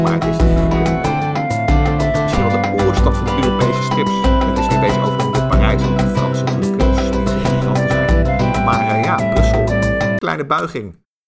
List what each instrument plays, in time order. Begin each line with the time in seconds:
Already playing: nylon-string guitar E3 G#3 C#4 F#4
0.06 muted cavaquinho stroke, pandeiro, tamborim, maracas
0.21 nylon-string guitar E3, cavaquinho G#4 C#5 E5, pandeiro, tamborim, maracas, surdo
0.40 nylon-string guitar B2 E3 G#3 C#4 F#4, pandeiro, tamborim, maracas, surdo
0.56 cavaquinho G#4 C#5 E5, pandeiro, maracas
0.71 nylon-string guitar G#3 C#4 F#4, cavaquinho E4 G#4 C#5 E5, flute F#5, pandeiro, surdo
0.85 nylon-string guitar A3 C4 F4, cavaquinho G#4 C#5 E5, pandeiro, tamborim, maracas, surdo
1.04 nylon-string guitar D3, cavaquinho F4 A4 C5 D5, flute G5, pandeiro, maracas, surdo
1.21 cavaquinho A4 C5 D5, pandeiro, maracas
1.34 nylon-string guitar A3 C4 F4, flute F5, muted cavaquinho stroke, pandeiro, tamborim
1.50 nylon-string guitar A2, pandeiro, maracas
1.68 nylon-string guitar A2 D3, cavaquinho F4 A4 C5 D5, pandeiro, tamborim, maracas, surdo
1.85 nylon-string guitar A3 C4 F4, cavaquinho A4 C5 D5, pandeiro, tamborim, maracas
1.99 cavaquinho F4 A4 C5 D5, flute E5, pandeiro, maracas, surdo
2.14 nylon-string guitar D3, cavaquinho A4 C5 D5, pandeiro, maracas, surdo
2.31 nylon-string guitar G2 F3 B3 D4, cavaquinho F4 G4 B4 D5, flute F5, pandeiro, tamborim, maracas, surdo
2.49 nylon-string guitar F3 B3 D4, cavaquinho G4 B4 D5, pandeiro, maracas
2.63 muted cavaquinho stroke, pandeiro, tamborim
2.78 nylon-string guitar G2, cavaquinho G4 B4 D5, pandeiro, tamborim, maracas, surdo
2.96 nylon-string guitar G2 D3 F3 B3 D4, pandeiro, tamborim, maracas, surdo
3.11 cavaquinho G4 B4 D5, pandeiro, maracas
3.26 nylon-string guitar F3 B3 D4, cavaquinho F4 G4 B4 D5, flute B5, pandeiro, maracas
3.40 nylon-string guitar G3 B3 E4, cavaquinho G4 B4 D5, pandeiro, tamborim, maracas, surdo
3.59 nylon-string guitar C3, cavaquinho E4 B4 C5 E5, flute C6, pandeiro, maracas, surdo
3.75 cavaquinho B4 C5 E5, pandeiro, maracas
3.90 nylon-string guitar G3 B3 E4, flute B5, muted cavaquinho stroke, pandeiro, tamborim
4.06 nylon-string guitar G3, pandeiro, maracas
4.22 nylon-string guitar G2 C4, cavaquinho E4 B4 C5 E5, pandeiro, tamborim, maracas, surdo
4.40 nylon-string guitar G3 E4, cavaquinho B4 C5 E5, pandeiro, tamborim, maracas
4.54 cavaquinho E4 B4 C5 E5, flute A5, pandeiro, maracas, surdo
4.68 nylon-string guitar C3, cavaquinho B4 C5 E5, pandeiro, maracas, surdo
4.86 nylon-string guitar C3 G3 B3 E4, cavaquinho E4 B4 C5 E5, flute B5, pandeiro, tamborim, maracas, surdo
5.04 cavaquinho B4 C5 E5, pandeiro, maracas
5.18 muted cavaquinho stroke, pandeiro, tamborim, maracas
5.33 nylon-string guitar C3, cavaquinho B4 C5 E5, pandeiro, tamborim, maracas, surdo
5.52 nylon-string guitar G2 C3 G3 B3 E4, pandeiro, tamborim, maracas, surdo
5.67 cavaquinho B4 C5 E5, pandeiro, maracas
5.81 nylon-string guitar G3 B3, cavaquinho E4 B4 C5 E5, pandeiro
5.85 nylon-string guitar E4
5.96 nylon-string guitar G3 B3 E4, cavaquinho B4 C5 E5, pandeiro, tamborim, maracas, surdo
6.15 nylon-string guitar C3, cavaquinho E4 B4 C5 E5, pandeiro, maracas, surdo
6.32 cavaquinho B4 C5 E5, pandeiro, maracas
6.46 nylon-string guitar G3 B3 E4, muted cavaquinho stroke, pandeiro, tamborim
6.62 nylon-string guitar G3, pandeiro, maracas
6.79 nylon-string guitar G2 C4, cavaquinho E4 B4 C5 E5, pandeiro, tamborim, maracas, surdo
6.96 nylon-string guitar G3 E4, cavaquinho B4 C5 E5, pandeiro, tamborim, maracas
7.11 cavaquinho E4 B4 C5 E5, pandeiro, maracas, surdo
7.26 nylon-string guitar C3, cavaquinho B4 C5 E5, pandeiro, maracas, surdo
7.44 nylon-string guitar C3 G3 B3 E4, cavaquinho E4 B4 C5 E5, pandeiro, tamborim, maracas, surdo
7.61 nylon-string guitar G3 B3 E4, cavaquinho B4 C5 E5, pandeiro, maracas
7.75 flute D5, pandeiro, tamborim, maracas
7.90 nylon-string guitar C3, cavaquinho B4 C5 E5, pandeiro, tamborim, maracas, surdo
8.08 nylon-string guitar G2 E3 G3 B3 E4, pandeiro, tamborim, maracas, surdo
8.25 nylon-string guitar C3, cavaquinho B4 C5 E5, flute F5, pandeiro, maracas
8.39 nylon-string guitar B2 G3 B3 E4, cavaquinho E4 B4 C5 E5, flute G5, pandeiro, surdo
8.54 nylon-string guitar A2 G3 C4 E4, cavaquinho B4 C5 E5, pandeiro, tamborim, maracas, surdo
8.72 nylon-string guitar A2, pandeiro, maracas, surdo
8.89 pandeiro, maracas
9.04 pandeiro, tamborim, maracas
9.18 nylon-string guitar A2 G3 C4 E4, flute E5, pandeiro, maracas
9.36 nylon-string guitar A2 E3, pandeiro, tamborim, maracas, surdo
9.54 pandeiro, tamborim, maracas
9.67 nylon-string guitar G3 C4 E4, flute D5, pandeiro, maracas, surdo
9.82 pandeiro, maracas, surdo
10.01 nylon-string guitar A2 G3 C4 E4, pandeiro, tamborim, maracas, surdo